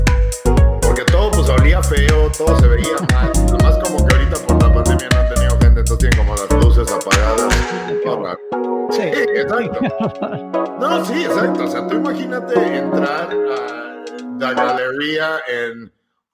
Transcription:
Already playing: F#1
0.07 B4, finger snap, kick, closed hi-hat
0.20 G#1
0.32 open hi-hat
0.45 G#1 B3 F#4 G#4 A#4, closed hi-hat
0.57 C#5, kick, closed hi-hat
0.82 G#1 B3 F#4 G#4 A#4 B4, open hi-hat
0.96 closed hi-hat
1.08 finger snap, kick, closed hi-hat
1.33 C#2 D#5, open hi-hat
1.46 closed hi-hat
1.58 kick, closed hi-hat
1.83 open hi-hat
1.97 B1, closed hi-hat
2.08 finger snap, kick, closed hi-hat
2.22 C#2
2.34 open hi-hat
2.47 C#2 E4 B4 C#5 D#5, closed hi-hat
2.59 kick, closed hi-hat
2.83 E4 B4 C#5 D#5, open hi-hat
2.98 closed hi-hat
3.09 finger snap, kick, closed hi-hat
3.22 E4 B4 C#5 D#5
3.33 G#1 F#3 C#4 D#4 F4, open hi-hat
3.48 closed hi-hat
3.60 D#2 D#5, kick, closed hi-hat
3.85 C5, open hi-hat
3.98 C#2, closed hi-hat
4.10 C#5, finger snap, kick, closed hi-hat
4.24 D#2
4.35 open hi-hat
4.48 D#2 F#3 C#4 D#4 F4, closed hi-hat
4.60 D#5, kick, closed hi-hat
4.85 D#2 F#3 C#4 D#4 F4, open hi-hat
4.99 closed hi-hat
5.11 D#5, finger snap, kick, closed hi-hat
5.36 B1 D5, open hi-hat
5.50 closed hi-hat
5.61 kick, closed hi-hat
5.87 open hi-hat
6.00 A1, closed hi-hat
6.12 finger snap, kick, closed hi-hat
6.25 B1
6.37 open hi-hat
6.50 B1 D4 A4 B4 C#5, closed hi-hat
6.62 kick, closed hi-hat
6.87 D4 A4 B4 C#5, open hi-hat
7.01 closed hi-hat
7.13 finger snap, kick, clap, closed hi-hat
7.26 D4 A4 B4 C#5
7.37 B3 F#4 G#4 A#4, open hi-hat
7.51 A1, clap, closed hi-hat
7.63 G#4, closed hi-hat
7.87 G#4 F#5
8.02 closed hi-hat
8.07 C#5
8.14 closed hi-hat
8.52 B3 F#4 G#4 A#4, closed hi-hat
8.64 closed hi-hat
8.89 B3 F#4 G#4 A#4
9.03 closed hi-hat
9.14 G#4, closed hi-hat
9.28 G#4
9.53 closed hi-hat
9.65 C#4, closed hi-hat
9.80 F#3
9.90 E5
10.03 closed hi-hat
10.15 closed hi-hat
10.20 E5
10.53 E4 B4 C#5 D#5, closed hi-hat
10.66 closed hi-hat
10.90 E4 B4 C#5 D#5
11.04 closed hi-hat
11.16 closed hi-hat
11.29 E4 B4 C#5 D#5
11.40 F#3 C#4 D#4 F4
11.55 closed hi-hat
11.66 D#4, closed hi-hat
11.87 G#4
11.92 D#4
12.05 C#5, closed hi-hat
12.17 closed hi-hat
12.55 F#3 C#4 D#4 F4 F5, closed hi-hat
12.67 closed hi-hat
12.92 F#3 C#4 D#4 F4
13.06 closed hi-hat
13.18 closed hi-hat
13.31 G#4
13.56 closed hi-hat
13.68 B3, closed hi-hat
14.07 A4, closed hi-hat
14.19 closed hi-hat
14.57 D4 A4 B4 C#5 D5 F#5, closed hi-hat
14.69 F#5, closed hi-hat

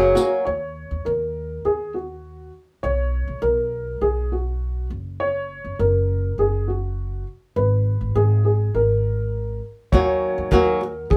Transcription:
Already playing: F#1 F#2 C#3 F#3 A#3 C#4 F#4
0.15 F#3 A#3 C#4 F#4, tambourine
0.45 D#2 C#5
0.91 D#2
1.05 D#2 A#4
1.65 D#2 G#4
1.94 F#4
2.83 B1 C#5
3.28 B1
3.42 B1 A#4
4.01 B1 G#4
4.32 F#4
4.90 F#1
5.20 C#5
5.64 F#1
5.79 F#1 A#4
6.38 F#1 G#4
6.68 F#4
7.56 G#1 B4
8.01 G#1
8.15 G#1 G#4
8.45 G#4
8.74 G#1 A#4
9.92 D#2 D#3 F#3 A#3 C#4 F#4 C#5, kick
10.38 D#2
10.51 D#2 D#3 F#3 A#3 C#4 F#4 A#4, kick
10.81 D#3 F#3
11.10 D#2 D#3 F#3 G#4, kick

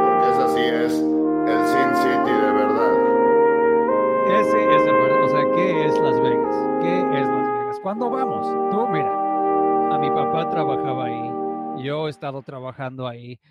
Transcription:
Already playing: D#2 F3 A#3 D#4 G4
0.21 D#3
0.71 D#2
1.21 F4
1.72 C#4
2.25 C4 G#4
2.76 C#3 A#3 C4 A#4
3.32 A#3
3.88 C3 G#3 D#4 C5
5.08 D#3 C4
5.73 C4 A#4
6.43 D#3 C4 G#4
7.96 D#2 D#3 G3 A#3 G4

